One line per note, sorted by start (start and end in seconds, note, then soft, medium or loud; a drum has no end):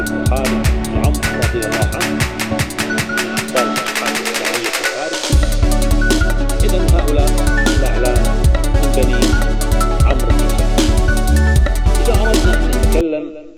0.00 0.34 D1 medium
0.00 4.90 D3 medium
0.00 0.34 A3 medium
0.00 0.42 A3 medium
0.00 0.34 D4 medium
0.00 0.43 D4 medium
0.00 0.43 E4 medium
0.00 4.90 E4 medium
0.00 0.34 F#4 medium
0.00 0.44 F#4 medium
0.00 4.90 F#4 medium
0.00 0.34 C#5 medium
0.00 0.44 C#5 medium
0.00 4.90 C#5 medium
0.00 0.34 E5 loud
0.00 0.11 F#6 medium
0.00 riser medium
0.07 closed hi-hat medium
0.26 kick medium
0.26 closed hi-hat medium
0.36 0.63 D1 medium
0.36 0.63 A3 loud
0.36 0.63 D4 medium
0.36 0.63 F#4 medium
0.36 0.63 C#5 medium
0.36 0.63 E5 loud
0.36 closed hi-hat medium
0.45 0.62 A3 loud
0.45 0.63 D4 medium
0.45 0.63 E4 medium
0.45 0.63 F#4 medium
0.45 0.63 C#5 loud
0.45 clap medium
0.45 closed hi-hat medium
0.63 0.93 D1 loud
0.63 1.20 A3 medium
0.63 1.21 D4 medium
0.63 1.21 E4 medium
0.63 1.22 F#4 medium
0.63 kick loud
0.63 clap medium
0.63 closed hi-hat medium
0.67 1.22 C#5 loud
0.85 closed hi-hat medium
0.95 1.22 D1 loud
0.95 1.21 A3 medium
0.95 1.21 D4 medium
0.95 1.21 F#4 medium
0.95 1.21 C#5 medium
0.95 1.21 F#5 loud
1.04 kick loud
1.04 closed hi-hat medium
1.14 closed hi-hat medium
1.22 1.51 D1 medium
1.22 1.36 A3 medium
1.22 1.51 A3 medium
1.22 1.36 D4 medium
1.22 1.51 D4 medium
1.22 1.36 E4 medium
1.22 1.51 F#4 medium
1.22 1.36 F#4 medium
1.22 1.51 C#5 medium
1.22 1.37 C#5 loud
1.22 1.51 E5 loud
1.22 1.32 F#6 medium
1.22 clap medium
1.22 closed hi-hat medium
1.34 1.41 A6 medium
1.43 1.98 F#6 medium
1.43 kick medium
1.43 clap medium
1.43 closed hi-hat medium
1.53 1.90 D1 loud
1.53 1.90 A3 loud
1.53 1.90 D4 medium
1.53 1.90 F#4 medium
1.53 1.90 C#5 medium
1.53 1.90 E5 loud
1.62 closed hi-hat medium
1.73 clap medium
1.82 kick medium
1.82 closed hi-hat medium
1.92 2.19 D1 loud
1.92 2.19 A3 medium
1.92 2.19 D4 medium
1.92 2.19 F#4 medium
1.92 2.19 C#5 medium
1.92 2.19 E5 loud
1.92 closed hi-hat medium
2.01 clap medium
2.01 closed hi-hat medium
2.19 2.49 D1 loud
2.19 2.76 A3 medium
2.19 2.37 A3 loud
2.19 2.77 D4 medium
2.19 2.37 D4 medium
2.19 2.77 E4 medium
2.19 2.37 F#4 medium
2.19 2.78 F#4 medium
2.19 2.37 C#5 medium
2.19 kick medium
2.19 clap medium
2.19 closed hi-hat medium
2.23 2.78 C#5 medium
2.40 clap medium
2.40 closed hi-hat medium
2.51 2.77 D1 loud
2.51 2.77 A3 medium
2.51 2.77 D4 medium
2.51 2.77 F#4 medium
2.51 2.77 C#5 medium
2.51 2.77 F#5 loud
2.60 kick loud
2.60 clap medium
2.60 closed hi-hat medium
2.70 closed hi-hat medium
2.77 3.07 D1 loud
2.77 3.54 A3 medium
2.77 3.07 A3 medium
2.77 3.55 D4 medium
2.77 3.07 D4 medium
2.77 3.55 E4 medium
2.77 3.07 F#4 medium
2.77 3.56 F#4 medium
2.77 3.07 C#5 medium
2.77 3.56 C#5 medium
2.77 3.07 E5 loud
2.77 clap medium
2.77 closed hi-hat medium
2.90 3.03 F#6 medium
2.99 kick loud
2.99 clap medium
2.99 closed hi-hat medium
3.09 3.46 D1 medium
3.09 3.46 A3 medium
3.09 3.46 D4 medium
3.09 3.46 F#4 medium
3.09 3.46 C#5 medium
3.09 3.46 E5 loud
3.09 3.23 F#6 medium
3.18 clap medium
3.18 closed hi-hat medium
3.38 kick loud
3.38 clap medium
3.38 closed hi-hat medium
3.48 3.75 D1 loud
3.48 3.75 A3 loud
3.48 3.74 D4 medium
3.48 3.74 F#4 medium
3.48 3.74 C#5 medium
3.48 3.75 E5 loud
3.48 closed hi-hat medium
3.56 3.73 A3 loud
3.56 3.74 D4 medium
3.56 3.75 E4 medium
3.56 3.75 F#4 medium
3.56 3.75 C#5 loud
3.56 3.71 E6 medium
3.56 clap medium
3.56 closed hi-hat medium
3.75 4.05 D1 loud
3.75 4.32 A3 medium
3.75 4.32 D4 medium
3.75 4.33 E4 medium
3.75 4.33 F#4 medium
3.75 3.91 E6 medium
3.75 kick loud
3.75 clap medium
3.75 closed hi-hat medium
3.79 4.34 C#5 loud
3.87 clap medium
3.96 clap medium
3.96 closed hi-hat medium
4.07 4.33 D1 loud
4.07 4.33 A3 medium
4.07 4.33 D4 medium
4.07 4.33 F#4 medium
4.07 4.33 C#5 medium
4.07 4.33 F#5 loud
4.07 clap medium
4.16 kick loud
4.16 clap medium
4.16 closed hi-hat medium
4.26 clap medium
4.26 closed hi-hat medium
4.34 4.63 D1 loud
4.34 4.47 A3 loud
4.34 4.63 A3 medium
4.34 4.48 D4 medium
4.34 4.63 D4 medium
4.34 4.48 E4 medium
4.34 4.63 F#4 medium
4.34 4.48 F#4 medium
4.34 4.63 C#5 medium
4.34 4.48 C#5 loud
4.34 4.63 E5 loud
4.34 clap loud
4.34 closed hi-hat medium
4.46 clap medium
4.55 kick loud
4.55 clap loud
4.55 closed hi-hat medium
4.65 4.94 D1 loud
4.65 4.94 A3 loud
4.65 4.94 D4 medium
4.65 4.94 F#4 medium
4.65 4.94 C#5 medium
4.65 4.94 E5 loud
4.65 clap medium
4.74 clap loud
4.74 closed hi-hat medium
4.85 4.94 F#6 medium
4.85 clap medium
5.13 snare medium
5.23 snare medium
5.33 5.60 D1 loud
5.33 11.52 D3 medium
5.33 5.49 A3 loud
5.33 5.36 C#4 loud
5.33 5.48 D4 medium
5.33 11.52 E4 medium
5.33 5.48 F#4 medium
5.33 5.48 C#5 medium
5.33 11.52 C#5 medium
5.33 5.49 E5 loud
5.33 13.01 F#5 medium
5.33 kick loud
5.33 closed hi-hat medium
5.33 crash loud
5.43 cross-stick medium
5.52 5.58 D4 medium
5.52 closed hi-hat medium
5.62 5.89 D1 loud
5.62 5.89 A3 medium
5.62 5.89 D4 medium
5.62 5.71 E4 loud
5.62 5.89 F#4 medium
5.62 5.89 C#5 medium
5.62 5.89 F#5 loud
5.71 5.81 D4 loud
5.71 closed hi-hat medium
5.82 5.87 C#4 loud
5.82 closed hi-hat medium
5.91 6.19 D1 loud
5.91 6.18 A3 medium
5.91 5.95 C#4 loud
5.91 6.18 D4 medium
5.91 6.18 F#4 medium
5.91 6.18 C#5 medium
5.91 6.18 E5 loud
5.91 closed hi-hat medium
6.01 6.15 F#6 medium
6.10 6.17 D4 medium
6.10 snare loud
6.10 closed hi-hat medium
6.21 6.58 D1 loud
6.21 6.57 A3 medium
6.21 6.57 D4 medium
6.21 6.29 E4 loud
6.21 6.57 F#4 medium
6.21 6.57 C#5 medium
6.21 6.57 E5 loud
6.21 6.34 F#6 medium
6.30 6.40 D4 loud
6.30 cross-stick medium
6.30 closed hi-hat medium
6.40 6.46 C#4 loud
6.49 6.53 C#4 loud
6.49 closed hi-hat medium
6.60 6.87 D1 loud
6.60 6.86 A3 medium
6.60 6.86 D4 medium
6.60 6.86 F#4 medium
6.60 6.86 C#5 medium
6.60 6.86 E5 medium
6.60 closed hi-hat medium
6.69 6.75 D4 medium
6.69 closed hi-hat medium
6.79 6.88 E4 loud
6.88 7.16 D1 medium
6.88 7.04 A3 medium
6.88 6.98 D4 loud
6.88 7.04 D4 medium
6.88 7.04 F#4 medium
6.88 7.04 C#5 medium
6.88 7.04 E5 loud
6.88 kick loud
6.88 closed hi-hat medium
6.99 7.04 C#4 loud
6.99 cross-stick medium
7.08 7.12 C#4 loud
7.08 closed hi-hat medium
7.18 7.45 D1 loud
7.18 7.45 A3 medium
7.18 7.45 D4 medium
7.18 7.45 F#4 medium
7.18 7.45 C#5 medium
7.18 7.45 F#5 loud
7.27 7.34 D4 medium
7.27 closed hi-hat medium
7.38 7.46 E4 loud
7.38 closed hi-hat medium
7.47 7.75 D1 loud
7.47 7.74 A3 medium
7.47 7.56 D4 loud
7.47 7.74 D4 medium
7.47 7.74 F#4 medium
7.47 7.74 C#5 medium
7.47 7.74 E5 loud
7.47 7.55 F#6 medium
7.47 closed hi-hat medium
7.57 7.63 C#4 loud
7.57 7.65 A6 medium
7.66 7.70 C#4 loud
7.66 8.21 F#6 medium
7.66 snare loud
7.66 closed hi-hat medium
7.77 8.14 D1 medium
7.77 8.13 A3 loud
7.77 8.13 D4 medium
7.77 8.13 F#4 medium
7.77 8.13 C#5 medium
7.77 8.13 E5 loud
7.86 7.92 D4 medium
7.86 closed hi-hat medium
7.96 8.05 E4 loud
8.05 8.15 D4 loud
8.05 closed hi-hat medium
8.16 8.42 D1 loud
8.16 8.42 A3 medium
8.16 8.21 C#4 loud
8.16 8.42 D4 medium
8.16 8.42 F#4 medium
8.16 8.42 C#5 medium
8.16 8.42 E5 medium
8.16 closed hi-hat medium
8.25 8.29 C#4 loud
8.25 closed hi-hat medium
8.44 8.72 D1 loud
8.44 8.60 A3 medium
8.44 8.60 D4 medium
8.44 8.51 D4 medium
8.44 8.60 F#4 medium
8.44 8.60 C#5 medium
8.44 8.60 E5 loud
8.44 kick loud
8.44 closed hi-hat medium
8.55 8.63 E4 loud
8.55 cross-stick medium
8.64 8.73 D4 loud
8.64 closed hi-hat medium
8.74 9.01 D1 loud
8.74 9.01 A3 loud
8.74 8.80 C#4 loud
8.74 9.01 D4 medium
8.74 9.01 F#4 medium
8.74 9.01 C#5 medium
8.74 9.01 F#5 loud
8.83 8.87 C#4 loud
8.83 closed hi-hat medium
8.94 closed hi-hat medium
9.03 9.31 D1 loud
9.03 9.30 A3 medium
9.03 9.09 D4 medium
9.03 9.30 D4 medium
9.03 9.30 F#4 medium
9.03 9.30 C#5 medium
9.03 9.30 E5 loud
9.03 closed hi-hat medium
9.13 9.21 E4 loud
9.13 9.26 F#6 medium
9.22 9.32 D4 loud
9.22 snare loud
9.22 closed hi-hat medium
9.33 9.69 D1 medium
9.33 9.69 A3 medium
9.33 9.38 C#4 loud
9.33 9.69 D4 medium
9.33 9.69 F#4 medium
9.33 9.69 C#5 medium
9.33 9.69 E5 loud
9.33 9.46 F#6 medium
9.42 9.45 C#4 loud
9.42 cross-stick medium
9.42 closed hi-hat medium
9.61 9.67 D4 medium
9.61 closed hi-hat medium
9.72 9.98 D1 medium
9.72 9.98 A3 medium
9.72 9.98 D4 medium
9.72 9.80 E4 loud
9.72 9.98 F#4 medium
9.72 9.98 C#5 medium
9.72 9.98 E5 medium
9.72 closed hi-hat medium
9.81 9.90 D4 loud
9.81 9.95 E6 medium
9.81 closed hi-hat medium
9.91 9.97 C#4 loud
10.00 10.28 D1 loud
10.00 10.16 A3 loud
10.00 10.04 C#4 loud
10.00 10.16 D4 medium
10.00 10.16 F#4 medium
10.00 10.16 C#5 medium
10.00 10.16 E5 loud
10.00 10.14 E6 medium
10.00 kick loud
10.00 closed hi-hat medium
10.10 cross-stick medium
10.20 10.26 D4 medium
10.20 closed hi-hat medium
10.30 10.57 D1 loud
10.30 10.56 A3 loud
10.30 10.56 D4 medium
10.30 10.38 E4 loud
10.30 10.56 F#4 medium
10.30 10.56 C#5 medium
10.30 10.56 F#5 loud
10.30 cross-stick medium
10.39 10.49 D4 loud
10.39 closed hi-hat medium
10.49 10.55 C#4 loud
10.49 closed hi-hat medium
10.58 10.86 D1 loud
10.58 10.86 A3 medium
10.58 10.62 C#4 loud
10.58 10.86 D4 medium
10.58 10.86 F#4 medium
10.58 10.86 C#5 medium
10.58 10.86 E5 loud
10.58 closed hi-hat medium
10.78 10.84 D4 medium
10.78 snare loud
10.78 closed hi-hat medium
10.88 10.96 D1 loud
10.88 10.96 A3 medium
10.88 10.96 D4 medium
10.88 10.97 E4 loud
10.88 10.96 F#4 medium
10.88 10.96 C#5 medium
10.88 10.96 E5 loud
10.97 11.06 D1 loud
10.97 11.05 A3 loud
10.97 11.05 D4 medium
10.97 11.05 F#4 medium
10.97 11.05 C#5 medium
10.97 11.01 C#5 medium
10.97 11.05 E5 loud
10.97 closed hi-hat medium
11.08 11.29 D1 loud
11.08 11.25 A3 medium
11.08 11.25 D4 medium
11.08 11.25 F#4 medium
11.08 11.25 C#5 medium
11.08 11.13 D5 medium
11.08 11.25 F#5 loud
11.08 11.21 F#6 medium
11.17 11.21 F#4 medium
11.17 closed hi-hat medium
11.27 11.54 D2 loud
11.27 11.54 A3 medium
11.27 11.54 D4 medium
11.27 11.54 F#4 medium
11.27 11.54 C#5 medium
11.27 11.54 F#5 loud
11.27 closed hi-hat medium
11.36 11.46 A4 medium
11.36 11.43 A6 medium
11.36 closed hi-hat medium
11.47 11.50 A4 medium
11.47 11.53 A6 medium
11.56 11.84 E1 loud
11.56 13.01 E3 medium
11.56 13.01 G3 medium
11.56 11.72 A3 medium
11.56 11.60 B3 loud
11.56 13.01 D4 medium
11.56 11.72 F#4 medium
11.56 11.72 G4 medium
11.56 13.01 A4 medium
11.56 11.72 D5 medium
11.56 11.72 E5 loud
11.56 kick loud
11.56 closed hi-hat medium
11.66 cross-stick medium
11.75 11.82 D4 medium
11.75 closed hi-hat medium
11.86 12.13 E1 loud
11.86 12.12 A3 medium
11.86 11.94 E4 loud
11.86 12.12 F#4 medium
11.86 12.12 G4 medium
11.86 12.12 D5 medium
11.86 12.12 F#5 loud
11.95 12.04 D4 loud
11.95 closed hi-hat medium
12.05 12.11 B3 loud
12.05 closed hi-hat medium
12.14 12.42 E1 loud
12.14 12.42 A3 medium
12.14 12.18 B3 loud
12.14 12.42 F#4 medium
12.14 12.42 G4 medium
12.14 12.42 D5 medium
12.14 12.42 E5 loud
12.14 closed hi-hat medium
12.25 12.38 F#6 medium
12.34 12.40 D4 medium
12.34 snare loud
12.34 closed hi-hat medium
12.44 12.81 E1 loud
12.44 12.81 A3 loud
12.44 12.53 E4 loud
12.44 12.81 F#4 medium
12.44 12.81 G4 medium
12.44 12.81 D5 medium
12.44 12.81 E5 loud
12.44 12.58 F#6 medium
12.53 12.63 D4 loud
12.53 cross-stick medium
12.53 closed hi-hat medium
12.64 12.69 B3 loud
12.73 12.77 B3 loud
12.73 closed hi-hat medium
12.83 13.01 E1 loud
12.83 13.01 A3 medium
12.83 13.01 F#4 medium
12.83 13.01 G4 medium
12.83 13.01 D5 medium
12.83 13.01 E5 medium
12.83 closed hi-hat medium
12.92 12.99 D4 medium
12.92 closed hi-hat medium